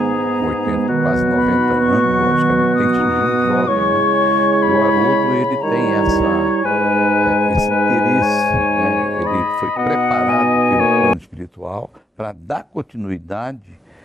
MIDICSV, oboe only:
0, 0, Header, 1, 2, 480
1, 0, Start_track
1, 0, Key_signature, 5, "minor"
1, 0, Tempo, 928793
1, 465, Time_signature, 3, 2, 24, 8
1, 1897, Tempo, 964630
1, 2377, Tempo, 1010101
1, 3337, Tempo, 1041667
1, 4777, Tempo, 1003344
1, 5425, End_track
2, 0, Start_track
2, 0, Title_t, "Oboe"
2, 0, Program_c, 0, 68
2, 0, Note_on_c, 0, 68, 39
2, 443, Note_off_c, 0, 68, 0
2, 458, Note_on_c, 0, 66, 39
2, 1875, Note_off_c, 0, 66, 0
2, 1905, Note_on_c, 0, 73, 53
2, 2769, Note_off_c, 0, 73, 0
2, 2849, Note_on_c, 0, 73, 46
2, 3338, Note_on_c, 0, 71, 45
2, 3345, Note_off_c, 0, 73, 0
2, 3768, Note_off_c, 0, 71, 0
2, 3818, Note_on_c, 0, 71, 47
2, 4061, Note_on_c, 0, 73, 45
2, 4067, Note_off_c, 0, 71, 0
2, 4540, Note_on_c, 0, 75, 41
2, 4547, Note_off_c, 0, 73, 0
2, 4778, Note_off_c, 0, 75, 0
2, 4780, Note_on_c, 0, 75, 67
2, 5264, Note_on_c, 0, 73, 59
2, 5271, Note_off_c, 0, 75, 0
2, 5425, Note_off_c, 0, 73, 0
2, 5425, End_track
0, 0, End_of_file